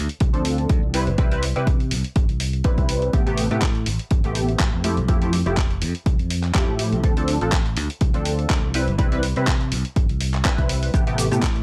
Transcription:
0.09 closed hi-hat
0.20 fingered electric bass C2, kick, closed hi-hat
0.33 fingered electric bass D2, analog polysynth F3 C4 D4 A4, closed hi-hat
0.45 open hi-hat
0.58 closed hi-hat
0.69 kick, closed hi-hat
0.83 fingered electric bass C2
0.94 analog polysynth G3 C4 E4 B4, open hi-hat
1.07 fingered electric bass G1, closed hi-hat
1.18 fingered electric bass C2, analog polysynth G3 C4 E4 B4, kick, closed hi-hat
1.31 analog polysynth G3 C4 E4 B4, closed hi-hat
1.43 open hi-hat
1.56 fingered electric bass C3, analog polysynth G3 C4 E4 B4, closed hi-hat
1.67 kick, closed hi-hat
1.80 closed hi-hat
1.91 fingered electric bass C2, open hi-hat
2.04 closed hi-hat
2.16 fingered electric bass G1, kick, closed hi-hat
2.29 fingered electric bass C2, closed hi-hat
2.40 open hi-hat
2.53 closed hi-hat
2.64 analog polysynth G3 C4 E4 B4, kick, closed hi-hat
2.78 fingered electric bass C2, kick, closed hi-hat
2.89 open hi-hat
3.02 closed hi-hat
3.13 analog polysynth C3 A3 B3 G4, kick, closed hi-hat
3.26 analog polysynth C3 A3 B3 G4, closed hi-hat
3.38 open hi-hat
3.51 fingered electric bass A2, analog polysynth C3 A3 B3 G4, closed hi-hat
3.62 kick, clap, closed hi-hat
3.75 closed hi-hat
3.86 fingered electric bass A1, open hi-hat
3.99 closed hi-hat
4.11 fingered electric bass G1, kick, closed hi-hat
4.24 fingered electric bass A1, analog polysynth C3 A3 B3 G4, closed hi-hat
4.35 open hi-hat
4.49 closed hi-hat
4.60 kick, clap, closed hi-hat
4.73 fingered electric bass F2
4.84 analog polysynth F3 A3 E4 G4, open hi-hat
4.97 fingered electric bass C2, closed hi-hat
5.08 fingered electric bass F2, analog polysynth F3 A3 E4 G4, kick, closed hi-hat
5.22 analog polysynth F3 A3 E4 G4, closed hi-hat
5.33 open hi-hat
5.46 fingered electric bass F1, analog polysynth F3 A3 E4 G4, closed hi-hat
5.57 kick, clap, closed hi-hat
5.71 closed hi-hat
5.82 fingered electric bass F2, open hi-hat
5.95 closed hi-hat
6.06 fingered electric bass C2, kick, closed hi-hat
6.19 fingered electric bass F2, closed hi-hat
6.30 open hi-hat
6.44 clap, closed hi-hat
6.54 analog polysynth F3 A3 E4 G4, kick, clap, closed hi-hat
6.68 fingered electric bass A2
6.79 open hi-hat
6.93 fingered electric bass C2, closed hi-hat
7.03 fingered electric bass D2, analog polysynth F3 C4 D4 A4, kick, closed hi-hat
7.17 analog polysynth F3 C4 D4 A4, closed hi-hat
7.28 open hi-hat
7.41 fingered electric bass A1, analog polysynth F3 C4 D4 A4, closed hi-hat
7.52 kick, clap, closed hi-hat
7.66 closed hi-hat
7.77 fingered electric bass D2, open hi-hat
7.90 closed hi-hat
8.01 fingered electric bass C2, kick, closed hi-hat
8.14 fingered electric bass D2, analog polysynth F3 C4 D4 A4, closed hi-hat
8.25 open hi-hat
8.39 closed hi-hat
8.50 fingered electric bass D2, kick, clap, closed hi-hat
8.63 fingered electric bass C2
8.74 analog polysynth G3 C4 E4 B4, open hi-hat
8.87 fingered electric bass G1, closed hi-hat
8.98 fingered electric bass C2, analog polysynth G3 C4 E4 B4, kick, closed hi-hat
9.12 analog polysynth G3 C4 E4 B4, closed hi-hat
9.23 open hi-hat
9.36 fingered electric bass C3, analog polysynth G3 C4 E4 B4, closed hi-hat
9.47 kick, clap, closed hi-hat
9.61 closed hi-hat
9.72 fingered electric bass C2, open hi-hat
9.85 closed hi-hat
9.96 fingered electric bass G1, kick, closed hi-hat
10.09 fingered electric bass C2, closed hi-hat
10.21 open hi-hat
10.34 clap, closed hi-hat
10.45 analog polysynth G3 C4 E4 B4, kick, clap, closed hi-hat
10.58 fingered electric bass C2, kick, closed hi-hat
10.69 open hi-hat
10.83 open hi-hat
10.94 analog polysynth C3 A3 B3 G4, kick, closed hi-hat, shaker
11.07 analog polysynth C3 A3 B3 G4, closed hi-hat
11.18 open hi-hat, shaker
11.31 fingered electric bass A2, analog polysynth C3 A3 B3 G4, closed hi-hat, shaker
11.42 kick, clap, closed hi-hat, shaker
11.56 closed hi-hat

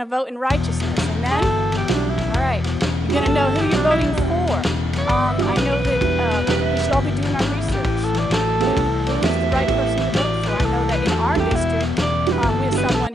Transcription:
0.50 fingered electric bass E1, clean electric guitar E2 B2, kick, ride
0.80 clean electric guitar E2 B2, snare, ride
0.96 fingered electric bass E1, clean electric guitar E2 C#3, snare, ride
1.26 clean electric guitar E2 C#3, snare, ride
1.32 tenor saxophone A4
1.42 fingered electric bass G1, clean electric guitar E2 B2, kick, snare, ride
1.72 clean electric guitar E2 B2, snare, ride
1.77 tenor saxophone G4
1.88 fingered electric bass B1, clean electric guitar E2 C#3, upright piano G3 D4 E4 F#4, snare, ride
1.93 tenor saxophone D4
2.09 tenor saxophone E4
2.18 clean electric guitar E2 C#3, kick, snare, ride
2.34 fingered electric bass E1, clean electric guitar E2 B2, kick, ride
2.64 clean electric guitar E2 B2, snare, ride
2.80 fingered electric bass E1, clean electric guitar E2 C#3, snare, ride
3.09 clean electric guitar E2 C#3, upright piano G3 D4 E4 F#4, snare, ride
3.16 tenor saxophone A4
3.26 fingered electric bass G1, clean electric guitar E2 B2, kick, ride
3.56 clean electric guitar E2 B2, snare, ride
3.61 tenor saxophone G4
3.71 fingered electric bass B1, clean electric guitar E2 C#3, upright piano G3 D4 E4 F#4, snare, ride
3.76 tenor saxophone D4
3.91 tenor saxophone E4
4.01 clean electric guitar E2 C#3, kick, snare, ride
4.17 fingered electric bass E1, clean electric guitar E2 B2, upright piano G3 D4 E4 F#4, kick, ride
4.47 clean electric guitar E2 B2, snare, ride
4.63 fingered electric bass E1, clean electric guitar E2 C#3, snare, ride
4.93 clean electric guitar E2 C#3, snare, ride
4.98 tenor saxophone D5
5.09 fingered electric bass G1, clean electric guitar E2 B2, kick, ride
5.28 tenor saxophone E5
5.38 clean electric guitar E2 B2, upright piano G3 D4 E4 F#4, snare, ride
5.43 tenor saxophone D5
5.56 fingered electric bass B1, clean electric guitar E2 C#3, tenor saxophone B4, snare, ride
5.73 tenor saxophone B4
5.85 clean electric guitar E2 C#3, kick, snare, ride
6.01 fingered electric bass E1, clean electric guitar E2 B2, upright piano G3 D4 E4 F#4, kick, ride
6.30 clean electric guitar E2 B2, snare, ride
6.46 fingered electric bass E1, clean electric guitar E2 C#3, upright piano G3 D4 E4 G4, harmonica B4, snare, ride
6.63 harmonica E5
6.76 clean electric guitar E2 C#3, snare, ride
6.93 fingered electric bass G1, clean electric guitar E2 B2, kick, ride
7.22 clean electric guitar E2 B2, snare, ride
7.38 fingered electric bass G#1, clean electric guitar E2 C#3, tenor saxophone D4, snare, ride
7.58 tenor saxophone E4
7.68 clean electric guitar E2 C#3, kick, snare, ride
7.73 tenor saxophone G4
7.83 fingered electric bass A1, clean electric guitar A2 E3, kick, ride
8.04 tenor saxophone A4
8.13 clean electric guitar A2 E3, snare, ride
8.19 tenor saxophone D5
8.30 fingered electric bass A1, clean electric guitar A2 F#3, snare, ride
8.34 tenor saxophone A4
8.60 clean electric guitar A2 F#3, upright piano A3 B3 C4 G4, snare, ride
8.76 fingered electric bass C2, clean electric guitar A2 E3, kick, ride
9.06 clean electric guitar A2 E3, harmonica D5, snare, ride
9.21 fingered electric bass E2, clean electric guitar A2 F#3, upright piano A3 B3 C4 G4, harmonica E5, snare, ride
9.52 clean electric guitar A2 F#3, harmonica G4 B4 E5, kick, snare, ride
9.67 fingered electric bass A1, clean electric guitar A2 E3, upright piano A3 B3 C4 G4, kick, ride
9.97 clean electric guitar A2 E3, snare, ride
10.13 fingered electric bass A1, clean electric guitar A2 F#3, snare, ride
10.18 tenor saxophone D5
10.43 clean electric guitar A2 F#3, snare, ride
10.48 tenor saxophone B4
10.59 fingered electric bass C2, clean electric guitar A2 E3, kick, snare, ride
10.65 tenor saxophone A4
10.89 clean electric guitar A2 E3, snare, ride
10.93 tenor saxophone B4
11.05 fingered electric bass E2, clean electric guitar A2 F#3, tenor saxophone A4, snare, ride
11.35 clean electric guitar A2 F#3, upright piano G3 D4 E4 A4, kick, snare, ride
11.40 tenor saxophone G4
11.51 fingered electric bass E1, clean electric guitar E2 B2, kick, ride
11.55 tenor saxophone E4
11.80 clean electric guitar E2 B2, snare, ride
11.97 fingered electric bass E1, clean electric guitar E2 C#3, snare, ride
12.02 tenor saxophone D5
12.26 clean electric guitar E2 C#3, upright piano G3 D4 E4 F#4, snare, ride
12.32 tenor saxophone B4
12.43 fingered electric bass G1, clean electric guitar E2 B2, kick, snare, ride
12.49 tenor saxophone A4
12.72 clean electric guitar E2 B2, upright piano G3 D4 E4 F#4, snare, ride
12.78 tenor saxophone B4
12.88 fingered electric bass B1, clean electric guitar E2 C#3, snare, ride
12.94 tenor saxophone A4

